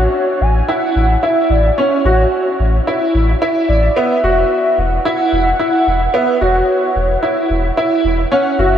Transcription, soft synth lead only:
Already playing: C#5
0.41 G#5
0.68 F#5
1.23 E5
1.50 D5
1.79 C#5
3.68 D5
3.96 E5
4.78 F#5
6.15 E5
6.42 C#5
8.31 F#5
8.59 E5

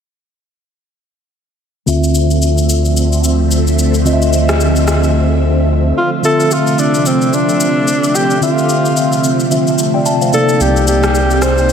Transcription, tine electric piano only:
1.86 D3 C4 F4 E5
4.05 D3 C4 F4 D#5
4.13 E5
6.23 D3 C4 F4 E5
8.41 D3 C4 F4 E5
9.51 D3 C4 F4 E5
9.94 D5 G5
10.06 E5 A5
10.21 C5 F5
10.32 C3 A#3 D#4 D5

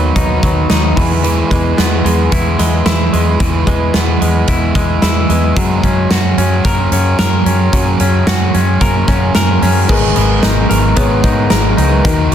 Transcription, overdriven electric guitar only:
Already playing: B3 D#4 B4
0.16 F#3 B3 D#4 B4
0.43 B3 D#4 B4
0.70 D#3 F#3 B3 D#4 B4
0.97 B3 G#4 B4
1.24 E3 G#3 B3 G#4 B4
1.50 B3 G#4 B4
1.78 E3 G#3 B3 G#4 B4
2.05 B3 G#4 B4
2.32 G#3 B3 G#4 B4
2.59 B3 G#4 B4
2.86 E3 G#3 B3 G#4 B4
3.12 B3 G#4 B4
3.40 E3 G#3 B3 G#4 B4
3.67 B3 G#4 B4
3.94 E3 G#3 B3 G#4 B4
4.21 B3 G#4 B4
4.48 G#3 B3 G#4 B4
4.75 B3 G#4 B4
5.02 E3 G#3 B3 G#4 B4
5.29 B3 G#4 B4
5.56 F#3 A#3 C#4 F#4 G#4
5.84 C#4 F#4 G#4
6.11 F#3 A#3 C#4 F#4 G#4
6.38 C#4 F#4 G#4
6.65 A#3 C#4 F#4 G#4
6.92 C#4 F#4 G#4
7.19 F#3 A#3 C#4 F#4 G#4
7.45 C#4 F#4 G#4
7.73 F#3 A#3 C#4 F#4 G#4
8.00 C#4 F#4 G#4
8.27 F#3 A#3 C#4 F#4 G#4
8.53 C#4 F#4 G#4
8.80 A#3 C#4 F#4 G#4
9.07 C#4 F#4 G#4
9.34 F#3 A#3 C#4 F#4 G#4
9.61 C#4 F#4 G#4
9.88 G#2 D#3 G#3 B3 G#4 A#4
10.16 G#3 B3 G#4 A#4
10.42 G#3 B3 G#4 A#4
10.70 G#3 B3 G#4 A#4
10.97 G#2 D#3 G#3 B3 G#4 A#4
11.23 G#3 B3 G#4 A#4
11.51 G#3 B3 G#4 A#4
11.77 G#3 B3 G#4 A#4
12.04 D#3 F#3 D#4 F#4 A#4
12.31 A#4

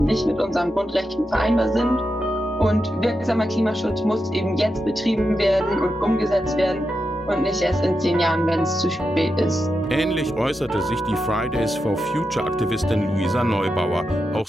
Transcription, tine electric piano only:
0.08 D#4 F#4 A4 C#5
0.50 D#4 F#4 A4 C#5
0.91 D#4 F#4 A4 C#5
1.34 D#4 F#4 A4 B4
1.77 D#4 F#4 A4 C#5
2.19 D#4 F#4 A4 C#5
2.61 D#4 F#4 A4 C#5
3.04 D#4 F#4 A4 C#5
3.47 D#4 F#4 A4 C#5
3.88 D#4 F#4 A4 C#5
4.31 D#4 F#4 A4 C#5
4.74 D#4 F#4 A4 C#5
5.17 D#4 F#4 A4 C#5
5.59 D#4 F#4 A4 C#5
6.02 D#4 F#4 A4 C#5
6.45 B3 F#4 A4 C#5
6.87 D#4 F#4 A4 C#5
7.29 D#4 F#4 A4 C#5
7.71 B3 F#4 A4 C#5
8.13 D#4 F#4 A4 C#5
8.54 D#4 F#4 A4 C#5
8.99 B3 F#4 A4 B4
9.42 D#4 F#4 A4 B4
9.85 D#4 F#4 A4 D#5
10.26 D#4 F#4 A4 C#5
10.68 D#4 F#4 A4 C#5
11.11 D#4 F#4 A4 C#5
11.53 B3 F#4 A4 C#5
11.95 D#4 F#4 A4 C#5
12.37 D#4 F#4 A4 C#5
12.80 B3 F#4 A4 C#5
13.22 D#4 F#4 A4 C#5
13.63 D#4 F#4 A4 C#5
14.06 B3 F#4 A4 D#6

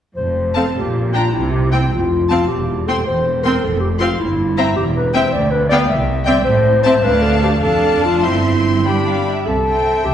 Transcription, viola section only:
0.56 C4
1.14 D4
1.73 C4
2.31 C4
2.89 C4
3.46 C4
4.00 C4
4.58 C4
5.15 C4
5.71 B3
6.28 C4
6.85 C4
7.04 D4
7.62 D4
8.24 C4
8.86 D4
9.66 C4

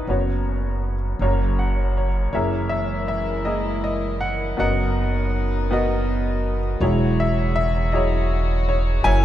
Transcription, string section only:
2.34 E3 G#3 E4 A#4
4.58 B2 D#4
6.81 C#3 G#3 F#4
9.04 E3 A#3

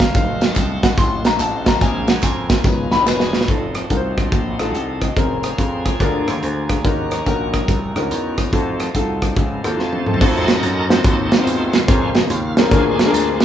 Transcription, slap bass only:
0.15 F1
0.57 C2
0.98 A1
1.25 A#1
1.40 A1
1.81 A#1
2.23 F2
2.64 C#2
2.92 A#1
3.07 E1
3.48 F1
3.91 C2
4.32 A#1
4.60 A1
4.74 C2
5.17 F1
5.58 F2
6.00 D2
6.28 D#2
6.43 D2
6.85 D#2
7.27 A#1
7.68 C2
7.96 C#2
8.11 E2
8.53 F2
8.95 C2
9.36 C#2
9.64 D#2
9.79 F2
10.21 F2
10.63 F#2
11.05 D#2
11.47 E2
11.88 F2
12.30 D#2
12.71 D2
13.13 D2

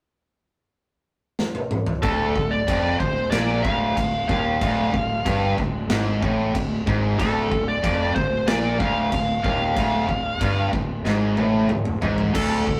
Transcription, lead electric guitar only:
2.02 A4
2.51 D5
3.00 C5
3.31 D5
3.62 F5
4.28 F5
7.19 A4
7.68 D5
8.15 C5
8.48 D5
8.80 F5
9.44 F5
12.35 A4

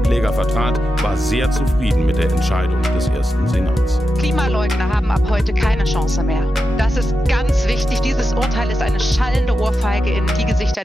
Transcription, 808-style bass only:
0.05 F#1
1.09 A#1
1.27 F#1
1.44 F#1
1.67 F#1
1.91 B1
3.07 B1
3.42 B2
3.54 B1
3.77 B1
4.93 B1
5.16 B1
5.40 B1
5.63 F#1
6.79 F#1
7.26 F#1
7.49 F#1
8.54 A#1
8.71 F#1
8.88 F#1
9.12 F#1
9.35 B1
10.51 B1

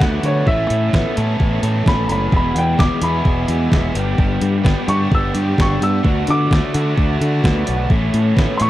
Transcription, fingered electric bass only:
0.00 D2
0.23 D3
0.47 A1
0.70 A2
0.94 A1
1.18 A2
1.40 A1
1.63 A2
1.86 A1
2.09 F#1
2.32 E1
2.55 E2
2.79 E1
3.02 E2
3.25 E1
3.48 E2
3.72 E1
3.95 G1
4.19 G1
4.41 G2
4.65 G1
4.88 G2
5.11 G1
5.35 G2
5.59 G1
5.81 G2
6.05 D2
6.28 D3
6.51 D2
6.75 D3
6.98 D2
7.21 D3
7.44 D2
7.68 B1
7.90 A1
8.14 A2
8.37 A1
8.61 A2

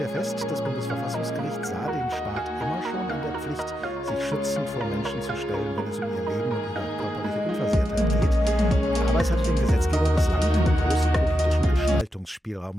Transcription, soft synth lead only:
Already playing: C#5
0.89 F5
1.14 D#5
1.38 F5
1.63 F#5
2.35 G#5
2.84 F#5
3.83 C#5
4.79 A#4
5.28 G#4
5.77 A#4
7.25 D#5
7.74 D#5
8.72 C#5
9.21 C5
9.68 A#4
10.17 D#5
10.66 F#5
11.15 D#5
11.64 D#5

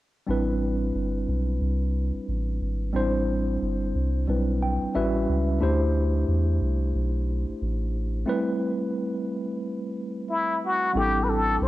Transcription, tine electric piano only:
0.26 G3 C4 D4 E4 B4
2.93 G3 C4 D4 E4 C5
4.28 G3 C4 D4 E4 B4
4.62 G5
4.94 G3 C#4 E4 F#4 B4 E5
5.60 A3 D4 E4 G4 C5
8.26 G3 A3 C4 E4 B4
10.93 G3 C4 D4 E4 A4

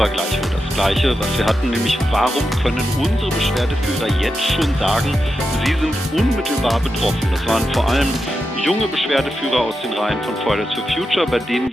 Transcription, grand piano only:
Already playing: G3 B3 D4 F#5
1.22 G3 B3 D4
2.00 A3 B3 D4 F#5
3.31 G3 A3 B3 D4
4.09 A3 C4 E4 F#4
5.39 A3 C4 E4 A4
6.17 C4 E4 G4 B4
7.48 C4 E4 G4 B4
7.87 B3 C4 E4 G4
8.26 E3 G3 D4 B4 F#5
10.09 G2 B3 D4 A4 F#5

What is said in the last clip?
war gleichwohl das gleiche, was wir hatten, nämlich warum können unsere Beschwerdeführer jetzt schon sagen, sie sind unmittelbar betroffen. Das waren vor allem junge Beschwerdeführer aus aus den Reihen von Fridays for Future, bei denen